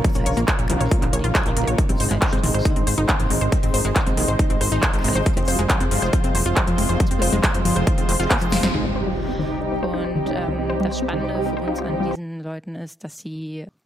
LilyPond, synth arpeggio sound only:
\new Staff \with { instrumentName = "Synth arpeggio sound" } { \time 4/4 \key c \phrygian \tempo 4 = 138 f16 des'16 des''16 bes16 des''16 des'16 f16 des''16 f'16 des'16 des''16 f'16 des''16 f16 bes16 des''16 | ees16 c'16 c''16 aes16 c''16 c'16 ees16 c''16 ees'16 c'16 c''16 ees'16 c''16 ees16 aes16 c''16 | ees16 c'16 c''16 aes16 c''16 c'16 ees16 c''16 ees'16 c'16 c''16 ees'16 c''16 ees16 aes16 c''16 | f16 c'16 c''16 aes16 c''16 c'16 f16 c''16 f'16 c'16 c''16 f'16 c''16 f16 aes16 c''16 |
f16 c'16 c''16 aes16 c''16 c'16 f16 c''16 f'16 c'16 c''16 f'16 c''16 f16 aes16 c''16 | ees16 c'16 c''16 g16 c''16 c'16 ees16 c''16 ees'16 c'16 c''16 ees'16 c''16 ees16 g16 c''16 | ees16 c'16 c''16 g16 c''16 c'16 ees16 c''16 ees'16 c'16 c''16 ees'16 c''16 ees16 g16 c''16 | }